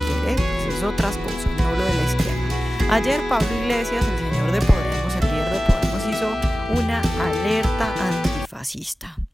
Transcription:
Already playing: D2 G3 D4 A4 B4
0.07 B3 D4 G4 A4, snare
0.37 E1 E3 B3 E4 F#4 G#4 C#5, kick, snare
0.68 B3 F#4 G#4 B4, snare
0.98 E3 B3 F#4 G#4, kick, snare, clap, tambourine
1.28 B3 E4 F#4 G#4, snare
1.58 B1 F#4 B4, kick, snare
1.88 B1, snare
2.18 E3 B3 F#4 G#4, kick, snare, clap, tambourine
2.49 B3 F#4 G#4, snare
2.79 E1 E3 B3 F#4 G#4, kick, snare
3.09 B3 F#4 G#4, snare
3.40 E3 B3 F#4 G#4 C#5, kick, snare, clap, tambourine
3.70 B3 E4 F#4 G#4 B4, snare
4.01 B1 F#4, kick, snare
4.30 B1 C#5, snare
4.61 E3 B3 F#4 G#4 D5, kick, snare, clap, tambourine
4.92 B3 F#4 G#4, snare
5.08 snare
5.21 A1 A3 B3 E4 G4 A4 E5, kick, snare
5.52 B3 E4 A4, snare
5.68 snare
5.81 A3 B3 E4 G4 A4, kick, snare, clap, tambourine
6.12 B3 E4 A4 E5 F#5, snare
6.42 E2 G4, kick, snare
6.73 E2, snare
7.03 A3 B3 E4 A4, kick, snare, clap, tambourine
7.32 B3 E4 G4 A4, snare
7.49 snare
7.63 A1 A3 B3 E4 A4 B4, kick, snare
7.94 B3 E4 A4, snare
8.10 snare
8.23 A3 B3 E4 G4 A4 C#5, kick, snare, clap, tambourine

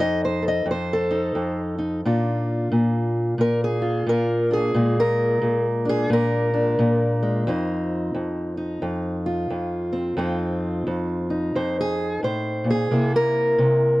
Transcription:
Already playing: D#4 A4
0.00 F2 D#5
0.25 C5
0.42 A4
0.48 D#5
0.66 F2
0.71 C5
0.93 A4
1.11 D#4
1.35 F2
1.78 D#4
2.05 A#2 D4 F4
2.72 A#2
3.38 A#2 A#4
3.64 G#4
3.82 F4
4.07 A#2 A#4
4.51 D4 G#4
4.74 A#2 G#3
5.00 A#4
5.42 A#2
5.85 D4
5.89 G#4
6.10 A#2 A#4
6.54 D4
6.79 A#2
7.23 G#3
7.47 F2 C4 D#4
8.14 F2
8.57 D#4
8.82 F2
9.26 F4
9.50 F2
9.93 C4
10.17 F2 C4 D#4 F4
10.87 F2
11.30 D#4
11.55 F2 C5
11.81 G#4
12.23 A2 C5
12.64 A#2
12.70 G#4
12.91 C3 A#3 E4
13.16 A#4
13.58 C3

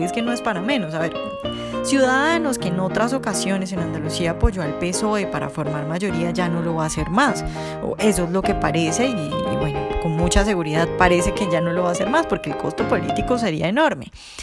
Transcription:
Already playing: G#1 G#2 C4 D#4 F5
0.00 G#4 D#5
0.20 D5
0.26 C4 D#4 G#4 D#5
0.55 C4 D#4 G#4 D#5
0.71 D#5
0.99 C4 D#4 G#4 D#5
1.15 C#5
1.43 A#1 A#2 A#3 D4 F4 D5
1.72 A#3 D4 F4 C5 D5
2.04 A#4
2.30 A#3 D4 F4 D5
2.59 D#2 D#3 A#3 F4 G4 D#5
2.89 A#3 F4 G4 D#5
3.32 A#3 F4 G4 D#5
3.76 G#1 G#2 C4 D#4 G#4 D#5
4.04 C4 D#4 G#4 D#5
4.63 C4 D#4 G#4 D#5
4.92 C4 D#4 G#4 A#4
5.22 C4 D#4 G#4 D#5
5.65 C4 D#4 G#4 D#5
6.08 A#1 A#2 D4 F4 A#4 F5
6.38 D4 F4 A#4 C5
6.69 G5 A#5
6.83 A#5 D6
6.98 G#5 C6
7.13 G5 A#5
7.27 D#2 D#3 D#4 G4 A#4 F5
7.55 D#4 G4 A#4 D#5
7.98 D#4 G4 A#4 F5
8.43 G#1 G#2 D#4 G4 G#4 C5 F5 G5
8.86 D#4 G4 G#4 C5 G5
9.04 D#5
9.32 C5
9.45 D#4 G4 G#4 C5 G5
9.61 G#4
9.74 D#4 G4 G#4 C5 G5
9.90 G#4
10.17 D#4 G#4 C5 G5
10.75 G#1 G#2 D#4 G4 G#4 A#4 C5 D#5
11.07 C5
11.18 D#4 G4 G#4 C5 A#5
11.36 C5
11.75 D#4 G4 G#4 C5 D#5
11.95 D#5
12.05 D#4 G4 G#4 C5 G5
12.49 D#4 G4 G#4 C5 G5
12.78 G#1 G#2 C#4 F4 G#4 C5 F5
13.10 F5

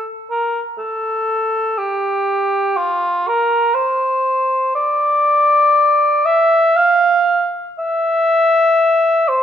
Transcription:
Already playing: A4
0.30 A#4
0.78 A4
1.78 G4
2.77 F4
3.27 A#4
3.74 C5
4.75 D5
6.25 E5
6.76 F5
7.78 E5
9.28 C5

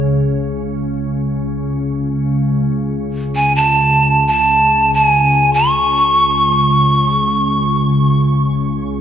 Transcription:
Already playing: C#2 C#3
2.40 C#2 C#3
3.36 G#5
3.56 A5
4.27 A5
4.94 G#5
5.54 C#6

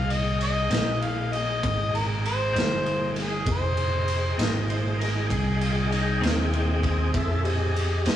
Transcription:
Already playing: C2 G#4 D#5 F5 G5
0.10 D#5, ride
0.41 D#5, ride
0.70 A#1 F2 D#3 G#3 C4, snare, ride
1.02 F5, ride
1.33 D#5, ride
1.63 G#1, kick, ride
1.95 A#4, ride
2.25 C5, ride
2.53 G1 F2 D#3 G#3 C4, ride
2.58 snare
2.86 ride
3.16 snare, ride
3.20 G#4
3.46 F1 G#4 D#5 G5, kick, ride
3.51 C5
3.77 ride
4.08 ride
4.38 G#1 F2 D#3 G#3 C4 D#5, snare, ride
4.70 C5, ride
4.99 A#4, ride
5.03 snare
5.30 C2 G#4, kick, ride
5.61 F4, ride
5.92 D#4, ride
6.21 D#2 F2 D#3 G#3 C4, ride
6.25 snare
6.53 C4, ride
6.83 kick, ride
7.13 F2 G#4 A4 E5, kick, ride
7.44 G4 G#4 D#5, ride
7.76 ride
8.06 F2 G2 D#3 G#3 C4, snare, ride

